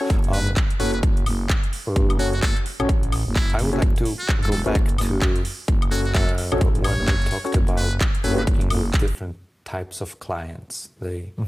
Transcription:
0.01 C#4 F#4 A4 C#5
0.10 F#1, kick, closed hi-hat
0.24 closed hi-hat
0.33 B4, open hi-hat
0.47 closed hi-hat
0.56 kick, clap, closed hi-hat
0.70 closed hi-hat
0.80 F#1 C#4 F#4 A4 B4 C#5, open hi-hat
0.94 B4, closed hi-hat
1.03 F#1, kick, closed hi-hat
1.17 closed hi-hat
1.26 F#1, open hi-hat, high woodblock
1.50 kick, clap, closed hi-hat
1.64 closed hi-hat
1.73 open hi-hat
1.96 F#1, kick, closed hi-hat
2.10 closed hi-hat, high woodblock
2.19 C#4 F#4 A4 C#5, open hi-hat
2.33 F#4, closed hi-hat
2.43 F#1 A4, kick, clap, closed hi-hat
2.56 closed hi-hat
2.66 open hi-hat
2.80 A1 C#4 F#4 A4 C#5, closed hi-hat, high woodblock
2.89 kick, closed hi-hat
3.03 closed hi-hat
3.12 open hi-hat, high woodblock
3.26 F#1
3.36 E4, kick, clap, closed hi-hat
3.50 closed hi-hat
3.59 F#1, open hi-hat
3.73 C#4 F#4 A4 C#5, closed hi-hat
3.82 F#1, kick, closed hi-hat
3.96 closed hi-hat
4.05 open hi-hat
4.19 F#4, closed hi-hat
4.29 kick, clap, closed hi-hat
4.43 E1 A4, closed hi-hat
4.52 A4, open hi-hat
4.66 F#1 C#4 F#4 A4 B4, closed hi-hat
4.75 kick, closed hi-hat
4.89 closed hi-hat
4.98 F#1, open hi-hat, high woodblock
5.22 kick, clap, closed hi-hat
5.36 closed hi-hat
5.45 open hi-hat
5.68 F#1, kick, closed hi-hat
5.82 closed hi-hat, high woodblock
5.91 C#4 F#4 A4 C#5, open hi-hat
6.05 F#4, closed hi-hat
6.15 F#1 A4, kick, clap, closed hi-hat
6.29 closed hi-hat
6.38 open hi-hat
6.52 A1 C#4 F#4 A4 C#5, closed hi-hat, high woodblock
6.61 kick, closed hi-hat
6.75 closed hi-hat
6.84 C#5, open hi-hat, high woodblock
6.98 F#1
7.08 kick, clap, closed hi-hat
7.22 closed hi-hat
7.31 open hi-hat
7.45 C#4 F#4 A4 C#5
7.54 F#1, kick, closed hi-hat
7.68 closed hi-hat
7.77 B4, open hi-hat
7.91 closed hi-hat
8.01 kick, clap, closed hi-hat
8.15 closed hi-hat
8.24 F#1 C#4 F#4 A4 B4 C#5, open hi-hat
8.38 B4, closed hi-hat
8.47 F#1, kick, closed hi-hat
8.61 closed hi-hat
8.70 F#1, open hi-hat, high woodblock
8.94 kick, clap, closed hi-hat
9.08 closed hi-hat

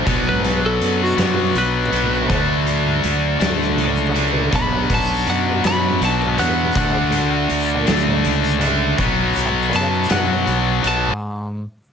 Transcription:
Already playing: C5
0.05 B1 B2 F#3 B3 D4 F#4, kick, closed hi-hat
0.29 B4
0.43 B1 B3 D4 F#4, closed hi-hat
0.66 A4
0.80 F#2 F#3 B3 D4 F#4, closed hi-hat
1.03 F#4
1.17 F#2 B2 F#3 B3 D4 F#4, snare, closed hi-hat
1.55 B1 F#3 B3 D4 F#4 B4, closed hi-hat
1.92 B1 B2 F#3 B3 D4 F#4, closed hi-hat
2.28 D2 D3 F#3 A3 D4, kick, closed hi-hat
2.32 D4 F#4
2.66 A3 D4 F#4, closed hi-hat
3.03 D2 F#3 A3 D4 F#4, closed hi-hat
3.39 D2 D3 A3 D4 F#4, snare, closed hi-hat
3.44 A3
3.77 C#2 F#3 A3 D4 F#4, closed hi-hat
4.14 D3 A3 D4 F#4, closed hi-hat
4.51 B1 B2 F#3 B3 D4 F#4, kick, closed hi-hat
4.55 B5
4.89 B1 B3 D4 F#4, kick, closed hi-hat
4.94 A5
5.26 F#2 F#3 B3 D4 F#4 F#5, closed hi-hat
5.63 F#2 B2 F#3 B3 D4 F#4 B5, snare, closed hi-hat
6.00 B1 F#3 B3 D4 F#4, closed hi-hat
6.05 A5
6.37 E2 F#3 B3 D4 F#4 F#5, closed hi-hat
6.42 B2
6.74 D2 D3 A3 D4 F#5, kick, closed hi-hat
7.12 closed hi-hat
7.49 D2, closed hi-hat
7.86 D2 D3 A3 D4, snare, closed hi-hat
8.24 C#2, closed hi-hat
8.61 D3 A3 D4, closed hi-hat
8.97 B1 B2 F#3 B3, kick, closed hi-hat
9.36 B1, closed hi-hat
9.73 F#2 A5, closed hi-hat
10.09 F#2 B2 F#3 B3 F#5, snare, closed hi-hat
10.47 B1, closed hi-hat
10.83 B1 B2 F#3 B3, closed hi-hat
10.87 A5

